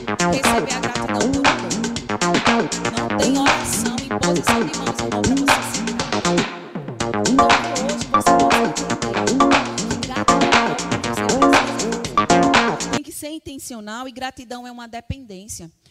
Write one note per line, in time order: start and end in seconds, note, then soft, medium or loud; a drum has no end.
0.07 0.14 G#2 medium
0.19 0.37 A#1 medium
0.19 0.34 F3 medium
0.19 closed hi-hat medium
0.19 open hi-hat loud
0.19 shaker medium
0.33 0.37 A#2 medium
0.33 closed hi-hat soft
0.33 shaker medium
0.45 0.59 A#3 loud
0.45 kick loud
0.45 snare loud
0.45 clap loud
0.45 closed hi-hat medium
0.45 shaker soft
0.58 0.65 C#3 loud
0.58 cross-stick medium
0.58 closed hi-hat soft
0.70 0.87 A#1 loud
0.70 closed hi-hat medium
0.70 open hi-hat medium
0.70 shaker loud
0.83 0.87 A#2 medium
0.83 closed hi-hat soft
0.83 shaker medium
0.95 1.06 A#2 medium
0.95 kick loud
0.95 closed hi-hat medium
0.95 shaker soft
1.08 1.22 G#2 medium
1.20 1.38 A#1 loud
1.20 1.47 C#4 medium
1.20 cross-stick medium
1.20 closed hi-hat medium
1.20 open hi-hat loud
1.20 shaker medium
1.33 closed hi-hat medium
1.33 shaker soft
1.45 1.72 A#2 medium
1.45 kick loud
1.45 snare loud
1.45 clap loud
1.45 closed hi-hat medium
1.45 shaker soft
1.59 snare soft
1.59 closed hi-hat soft
1.71 1.88 A#1 medium
1.71 1.98 A#3 loud
1.71 closed hi-hat medium
1.71 open hi-hat medium
1.71 shaker medium
1.84 cross-stick soft
1.84 closed hi-hat soft
1.84 closed hi-hat medium
1.84 shaker medium
1.96 2.07 A#2 medium
1.96 kick loud
1.96 closed hi-hat medium
1.96 shaker soft
2.09 2.16 G#2 medium
2.09 closed hi-hat soft
2.21 2.39 A#1 medium
2.21 2.36 F3 medium
2.21 snare medium
2.21 closed hi-hat medium
2.21 open hi-hat loud
2.21 shaker medium
2.34 2.38 A#2 medium
2.34 snare medium
2.34 closed hi-hat soft
2.34 shaker medium
2.47 2.61 A#3 loud
2.47 kick loud
2.47 snare loud
2.47 clap loud
2.47 closed hi-hat medium
2.47 shaker soft
2.60 2.66 C#3 loud
2.60 cross-stick medium
2.60 closed hi-hat soft
2.72 2.89 A#1 loud
2.72 closed hi-hat medium
2.72 open hi-hat medium
2.72 shaker medium
2.85 2.89 A#2 medium
2.85 closed hi-hat medium
2.85 shaker medium
2.97 3.08 A#2 medium
2.97 kick loud
2.97 closed hi-hat medium
2.97 shaker soft
3.10 3.24 G#2 medium
3.22 3.40 A#1 loud
3.22 3.49 C#4 medium
3.22 cross-stick medium
3.22 closed hi-hat medium
3.22 open hi-hat loud
3.22 shaker medium
3.35 closed hi-hat medium
3.35 shaker soft
3.47 3.74 A#2 medium
3.47 kick loud
3.47 snare loud
3.47 clap loud
3.47 closed hi-hat medium
3.47 shaker soft
3.60 snare medium
3.60 closed hi-hat soft
3.73 3.90 A#1 medium
3.73 3.99 A#3 loud
3.73 closed hi-hat medium
3.73 open hi-hat medium
3.73 shaker medium
3.85 cross-stick soft
3.85 closed hi-hat medium
3.85 shaker medium
3.98 4.09 A#2 medium
3.98 kick loud
3.98 closed hi-hat medium
3.98 shaker soft
4.11 4.18 G#2 medium
4.23 4.40 A#1 medium
4.23 4.37 F3 medium
4.23 closed hi-hat medium
4.23 open hi-hat loud
4.23 shaker medium
4.36 4.40 A#2 medium
4.36 closed hi-hat medium
4.36 shaker soft
4.48 4.63 A#3 loud
4.48 kick loud
4.48 snare loud
4.48 clap loud
4.48 closed hi-hat medium
4.48 shaker soft
4.61 4.68 C#3 loud
4.61 cross-stick medium
4.61 closed hi-hat soft
4.74 4.91 A#1 loud
4.74 closed hi-hat medium
4.74 open hi-hat medium
4.74 shaker loud
4.86 4.91 A#2 medium
4.86 closed hi-hat medium
4.86 shaker medium
4.98 5.09 A#2 medium
4.98 kick loud
4.98 closed hi-hat medium
4.98 shaker soft
5.12 5.25 G#2 medium
5.12 closed hi-hat soft
5.24 5.41 A#1 loud
5.24 5.51 C#4 medium
5.24 cross-stick medium
5.24 closed hi-hat medium
5.24 open hi-hat loud
5.24 shaker medium
5.37 closed hi-hat medium
5.37 shaker soft
5.49 5.76 A#2 medium
5.49 kick loud
5.49 snare loud
5.49 clap loud
5.49 closed hi-hat medium
5.49 shaker soft
5.62 snare soft
5.62 closed hi-hat soft
5.74 5.92 A#1 medium
5.74 6.01 A#3 loud
5.74 closed hi-hat medium
5.74 open hi-hat medium
5.74 shaker medium
5.87 cross-stick soft
5.87 closed hi-hat soft
5.87 closed hi-hat medium
5.87 shaker soft
5.99 6.10 A#2 medium
5.99 kick loud
5.99 snare loud
5.99 closed hi-hat medium
5.99 shaker soft
6.12 6.19 G#2 medium
6.12 snare loud
6.12 closed hi-hat medium
6.25 6.42 A#1 medium
6.25 6.39 F3 medium
6.25 snare loud
6.25 closed hi-hat medium
6.25 open hi-hat loud
6.25 shaker medium
6.37 6.42 A#2 medium
6.37 snare medium
6.37 closed hi-hat medium
6.37 shaker medium
6.75 high tom medium
6.88 mid tom medium
7.00 7.11 A#2 medium
7.00 kick loud
7.00 closed hi-hat medium
7.00 shaker soft
7.13 7.27 G#2 medium
7.25 7.43 A#1 loud
7.25 7.52 C#4 medium
7.25 cross-stick medium
7.25 closed hi-hat medium
7.25 open hi-hat loud
7.25 shaker loud
7.39 7.52 A#3 medium
7.39 7.52 C#4 medium
7.39 7.52 F4 loud
7.39 closed hi-hat medium
7.39 high woodblock medium
7.39 shaker medium
7.51 7.78 A#2 medium
7.51 kick loud
7.51 snare loud
7.51 clap loud
7.51 closed hi-hat medium
7.51 shaker soft
7.64 snare medium
7.64 closed hi-hat soft
7.76 7.93 A#1 medium
7.76 8.03 A#3 loud
7.76 closed hi-hat medium
7.76 open hi-hat medium
7.76 shaker medium
7.89 cross-stick soft
7.89 closed hi-hat medium
7.89 shaker medium
8.01 8.12 A#2 medium
8.01 kick loud
8.01 closed hi-hat medium
8.01 shaker soft
8.14 8.21 G#2 medium
8.14 high woodblock medium
8.26 8.44 A#1 medium
8.26 8.41 F3 medium
8.26 8.49 A#3 medium
8.26 8.49 C#4 medium
8.26 8.49 F4 loud
8.26 closed hi-hat medium
8.26 mid tom medium
8.26 open hi-hat loud
8.26 shaker medium
8.39 8.43 A#2 medium
8.39 closed hi-hat medium
8.39 shaker medium
8.52 8.66 A#3 loud
8.52 kick loud
8.52 snare loud
8.52 clap loud
8.52 closed hi-hat medium
8.52 shaker soft
8.65 8.71 C#3 loud
8.65 cross-stick medium
8.65 closed hi-hat soft
8.76 8.94 A#1 loud
8.76 closed hi-hat medium
8.76 open hi-hat medium
8.76 shaker loud
8.90 8.94 A#2 medium
8.90 closed hi-hat medium
8.90 shaker medium
9.02 9.13 A#2 medium
9.02 kick loud
9.02 closed hi-hat medium
9.02 shaker soft
9.15 9.29 G#2 medium
9.15 clap soft
9.27 9.45 A#1 loud
9.27 9.54 C#4 medium
9.27 cross-stick medium
9.27 closed hi-hat medium
9.27 open hi-hat loud
9.27 shaker loud
9.40 9.54 A#3 medium
9.40 9.54 C#4 medium
9.40 9.54 F4 medium
9.40 closed hi-hat medium
9.40 high woodblock medium
9.40 shaker medium
9.52 9.79 A#2 medium
9.52 kick loud
9.52 snare loud
9.52 clap loud
9.52 closed hi-hat medium
9.52 shaker soft
9.65 snare soft
9.65 closed hi-hat soft
9.78 9.95 A#1 medium
9.78 10.04 A#3 loud
9.78 closed hi-hat medium
9.78 open hi-hat medium
9.78 shaker medium
9.90 cross-stick soft
9.90 closed hi-hat soft
9.90 closed hi-hat medium
9.90 mid tom medium
9.90 shaker medium
10.03 10.14 A#2 medium
10.03 kick loud
10.03 closed hi-hat medium
10.03 shaker soft
10.16 10.23 G#2 medium
10.16 closed hi-hat soft
10.28 10.45 A#1 loud
10.28 10.43 F3 medium
10.28 10.51 A#3 medium
10.28 10.51 C#4 medium
10.28 10.51 F4 loud
10.28 snare medium
10.28 closed hi-hat medium
10.28 open hi-hat loud
10.28 high woodblock medium
10.28 shaker loud
10.41 10.45 A#2 medium
10.41 snare medium
10.41 closed hi-hat medium
10.41 shaker medium
10.53 10.68 A#3 loud
10.53 kick loud
10.53 snare loud
10.53 clap loud
10.53 closed hi-hat medium
10.53 shaker soft
10.66 10.73 C#3 loud
10.66 cross-stick medium
10.66 closed hi-hat soft
10.79 10.96 A#1 loud
10.79 closed hi-hat medium
10.79 open hi-hat medium
10.79 shaker medium
10.91 10.96 A#2 medium
10.91 closed hi-hat medium
10.91 mid tom loud
10.91 shaker medium
11.04 11.14 A#2 medium
11.04 kick loud
11.04 closed hi-hat medium
11.04 shaker soft
11.17 11.30 G#2 medium
11.29 11.46 A#1 loud
11.29 11.56 C#4 medium
11.29 cross-stick medium
11.29 closed hi-hat medium
11.29 open hi-hat loud
11.29 shaker medium
11.42 11.56 A#3 medium
11.42 11.56 C#4 medium
11.42 11.56 F4 medium
11.42 closed hi-hat medium
11.42 high woodblock medium
11.42 shaker medium
11.54 11.81 A#2 medium
11.54 kick loud
11.54 snare loud
11.54 clap loud
11.54 closed hi-hat medium
11.54 shaker soft
11.67 snare medium
11.67 closed hi-hat soft
11.79 11.97 A#1 medium
11.79 12.06 A#3 loud
11.79 closed hi-hat medium
11.79 open hi-hat loud
11.79 shaker loud
11.92 cross-stick soft
11.92 closed hi-hat medium
11.92 shaker medium
12.05 12.15 A#2 medium
12.05 kick loud
12.05 closed hi-hat medium
12.05 shaker soft
12.17 12.24 G#2 medium
12.17 high woodblock medium
12.30 12.47 A#1 loud
12.30 12.44 F3 medium
12.30 12.52 A#3 medium
12.30 12.52 C#4 medium
12.30 12.52 F4 loud
12.30 closed hi-hat medium
12.30 mid tom medium
12.30 open hi-hat loud
12.30 shaker loud
12.43 12.47 A#2 medium
12.43 closed hi-hat medium
12.43 shaker medium
12.55 12.69 A#3 loud
12.55 kick loud
12.55 snare loud
12.55 clap loud
12.55 closed hi-hat medium
12.55 shaker soft
12.68 12.75 C#3 loud
12.68 cross-stick medium
12.68 closed hi-hat soft
12.80 12.97 A#1 loud
12.80 closed hi-hat medium
12.80 open hi-hat loud
12.80 shaker loud
12.93 12.97 A#2 medium
12.93 closed hi-hat medium
12.93 shaker medium